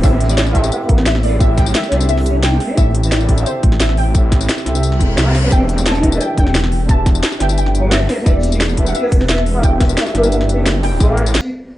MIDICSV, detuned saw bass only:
0, 0, Header, 1, 2, 480
1, 0, Start_track
1, 0, Key_signature, 1, "minor"
1, 0, Tempo, 342857
1, 48, Time_signature, 4, 2, 24, 8
1, 15974, End_track
2, 0, Start_track
2, 0, Title_t, "Detuned saw bass"
2, 0, Program_c, 0, 39
2, 47, Note_on_c, 0, 33, 98
2, 988, Note_off_c, 0, 33, 0
2, 1247, Note_on_c, 0, 33, 88
2, 1464, Note_off_c, 0, 33, 0
2, 1485, Note_on_c, 0, 33, 102
2, 2428, Note_off_c, 0, 33, 0
2, 2687, Note_on_c, 0, 36, 84
2, 3628, Note_off_c, 0, 36, 0
2, 3885, Note_on_c, 0, 33, 96
2, 4828, Note_off_c, 0, 33, 0
2, 5086, Note_on_c, 0, 33, 87
2, 5303, Note_off_c, 0, 33, 0
2, 5328, Note_on_c, 0, 33, 107
2, 6269, Note_off_c, 0, 33, 0
2, 6527, Note_on_c, 0, 36, 85
2, 7005, Note_on_c, 0, 28, 97
2, 7026, Note_off_c, 0, 36, 0
2, 7223, Note_off_c, 0, 28, 0
2, 7248, Note_on_c, 0, 36, 83
2, 7709, Note_off_c, 0, 36, 0
2, 7725, Note_on_c, 0, 28, 99
2, 8668, Note_off_c, 0, 28, 0
2, 8927, Note_on_c, 0, 28, 87
2, 9144, Note_off_c, 0, 28, 0
2, 9166, Note_on_c, 0, 28, 102
2, 10108, Note_off_c, 0, 28, 0
2, 10369, Note_on_c, 0, 31, 85
2, 11309, Note_off_c, 0, 31, 0
2, 11565, Note_on_c, 0, 28, 97
2, 12507, Note_off_c, 0, 28, 0
2, 12766, Note_on_c, 0, 28, 88
2, 12983, Note_off_c, 0, 28, 0
2, 13004, Note_on_c, 0, 28, 104
2, 13947, Note_off_c, 0, 28, 0
2, 14206, Note_on_c, 0, 31, 83
2, 14686, Note_on_c, 0, 30, 95
2, 14707, Note_off_c, 0, 31, 0
2, 15290, Note_on_c, 0, 26, 92
2, 15311, Note_off_c, 0, 30, 0
2, 15395, Note_off_c, 0, 26, 0
2, 15404, Note_on_c, 0, 33, 99
2, 15974, Note_off_c, 0, 33, 0
2, 15974, End_track
0, 0, End_of_file